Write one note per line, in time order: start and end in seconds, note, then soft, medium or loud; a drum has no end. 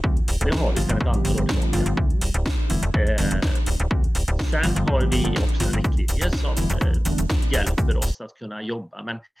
0.04 0.20 D2 loud
0.04 0.14 D3 medium
0.04 0.15 F#3 medium
0.04 0.15 A3 medium
0.04 0.15 C4 medium
0.04 0.15 F#4 loud
0.04 kick loud
0.17 closed hi-hat soft
0.28 0.37 D1 medium
0.28 open hi-hat loud
0.41 0.54 D1 loud
0.41 closed hi-hat medium
0.52 0.61 D2 medium
0.52 kick loud
0.52 snare loud
0.76 0.85 G1 medium
0.76 1.10 D3 medium
0.76 1.10 F3 medium
0.76 1.10 G3 medium
0.76 1.10 B3 medium
0.76 1.11 F4 loud
0.76 open hi-hat loud
0.89 0.97 G1 loud
0.89 closed hi-hat medium
1.01 1.17 G2 medium
1.01 kick loud
1.13 1.46 D3 medium
1.13 1.46 F3 medium
1.13 1.46 G3 medium
1.13 1.46 B3 medium
1.13 1.47 G4 medium
1.13 closed hi-hat medium
1.25 1.33 G1 medium
1.25 open hi-hat loud
1.38 1.45 G1 medium
1.38 closed hi-hat medium
1.49 1.57 G2 medium
1.49 1.70 D3 medium
1.49 1.70 F3 medium
1.49 1.71 B3 medium
1.49 1.71 F4 medium
1.49 kick loud
1.49 snare loud
1.62 closed hi-hat medium
1.73 1.82 G1 loud
1.73 1.94 D3 medium
1.73 1.94 F3 medium
1.73 1.95 G3 medium
1.73 1.95 B3 medium
1.73 1.95 F4 loud
1.73 open hi-hat loud
1.86 1.93 G1 loud
1.86 closed hi-hat medium
1.96 2.14 D2 loud
1.96 2.08 D3 medium
1.96 2.08 F3 medium
1.96 2.08 A3 medium
1.96 2.08 C4 medium
1.96 2.08 E4 medium
1.96 kick loud
2.10 closed hi-hat soft
2.21 2.30 D1 medium
2.21 open hi-hat loud
2.34 2.47 D1 loud
2.34 closed hi-hat medium
2.46 2.54 D2 medium
2.46 kick loud
2.46 snare loud
2.69 2.78 E1 medium
2.69 2.81 D3 medium
2.69 2.80 E3 medium
2.69 2.81 G3 medium
2.69 2.81 B3 medium
2.69 2.81 E4 medium
2.69 open hi-hat loud
2.83 2.90 E1 loud
2.83 closed hi-hat medium
2.94 3.11 E2 loud
2.94 3.05 D3 medium
2.94 3.05 E3 medium
2.94 3.05 G3 medium
2.94 3.05 B3 medium
2.94 3.05 E4 medium
2.94 kick loud
3.07 closed hi-hat soft
3.18 3.27 E1 medium
3.18 3.35 D3 medium
3.18 3.35 E3 medium
3.18 3.35 G3 medium
3.18 3.35 B3 medium
3.18 3.35 D4 medium
3.18 open hi-hat loud
3.31 3.39 E1 medium
3.31 closed hi-hat medium
3.42 3.51 E2 medium
3.42 kick loud
3.42 snare loud
3.55 closed hi-hat soft
3.66 3.75 D1 loud
3.66 open hi-hat loud
3.80 3.87 D1 loud
3.80 closed hi-hat medium
3.90 4.07 D2 loud
3.90 4.01 D3 medium
3.90 4.01 F#3 medium
3.90 4.01 A3 medium
3.90 4.02 C4 medium
3.90 4.02 F#4 loud
3.90 kick loud
4.04 closed hi-hat soft
4.15 4.24 D1 medium
4.15 open hi-hat loud
4.28 4.41 D1 loud
4.28 closed hi-hat medium
4.39 4.48 D2 medium
4.39 kick loud
4.39 snare loud
4.52 closed hi-hat soft
4.63 4.72 G1 medium
4.63 4.97 D3 loud
4.63 4.97 F3 medium
4.63 4.97 G3 medium
4.63 4.97 B3 medium
4.63 4.98 F4 loud
4.63 open hi-hat loud
4.76 4.84 G1 loud
4.76 closed hi-hat medium
4.88 5.04 G2 loud
4.88 kick loud
5.00 5.22 D3 medium
5.00 5.22 F3 medium
5.00 5.22 G3 medium
5.00 5.22 B3 medium
5.00 5.22 G4 medium
5.00 closed hi-hat soft
5.12 5.20 G1 medium
5.12 open hi-hat loud
5.24 5.32 G1 medium
5.24 5.34 D3 medium
5.24 5.34 F3 medium
5.24 5.34 G3 medium
5.24 5.34 B3 medium
5.24 5.34 A4 loud
5.24 closed hi-hat medium
5.36 5.44 G2 medium
5.36 kick loud
5.36 snare loud
5.49 closed hi-hat soft
5.59 5.69 G1 loud
5.59 5.81 D3 medium
5.59 5.81 F3 medium
5.59 5.81 G3 medium
5.59 5.82 B3 medium
5.59 5.82 F4 medium
5.59 open hi-hat loud
5.73 5.81 G1 loud
5.73 closed hi-hat medium
5.84 6.01 D2 loud
5.84 5.95 F3 medium
5.84 kick loud
5.84 shaker soft
5.97 closed hi-hat soft
6.08 6.17 D1 medium
6.08 open hi-hat loud
6.08 shaker medium
6.21 6.34 D1 loud
6.21 closed hi-hat medium
6.21 shaker soft
6.33 6.41 D2 medium
6.33 kick loud
6.33 snare loud
6.33 shaker soft
6.56 6.66 E1 medium
6.56 6.68 D3 medium
6.56 6.68 E3 medium
6.56 6.68 G3 medium
6.56 6.68 B3 medium
6.56 6.68 E4 medium
6.56 open hi-hat loud
6.56 shaker medium
6.70 6.77 E1 loud
6.70 closed hi-hat medium
6.70 shaker soft
6.81 6.98 E2 loud
6.81 6.92 D3 medium
6.81 6.92 E3 medium
6.81 6.92 G3 medium
6.81 6.92 B3 medium
6.81 6.92 E4 medium
6.81 kick loud
6.81 shaker soft
6.94 closed hi-hat soft
7.05 7.14 E1 medium
7.05 7.22 D3 medium
7.05 7.22 E3 medium
7.05 7.22 G3 medium
7.05 7.22 B3 medium
7.05 7.22 D4 medium
7.05 open hi-hat loud
7.05 shaker medium
7.18 7.26 E1 medium
7.18 closed hi-hat medium
7.18 shaker soft
7.30 7.38 E2 medium
7.30 kick loud
7.30 snare loud
7.30 shaker soft
7.42 closed hi-hat soft
7.54 7.62 D1 loud
7.54 open hi-hat loud
7.54 shaker medium
7.66 7.74 D1 loud
7.66 closed hi-hat medium
7.66 shaker soft
7.77 7.94 D2 loud
7.77 7.88 D3 medium
7.77 7.88 F#3 medium
7.77 7.89 A3 medium
7.77 7.89 C4 medium
7.77 7.89 F#4 loud
7.77 kick loud
7.77 shaker soft
7.91 closed hi-hat soft
8.02 8.11 D1 medium
8.02 open hi-hat loud
8.02 shaker medium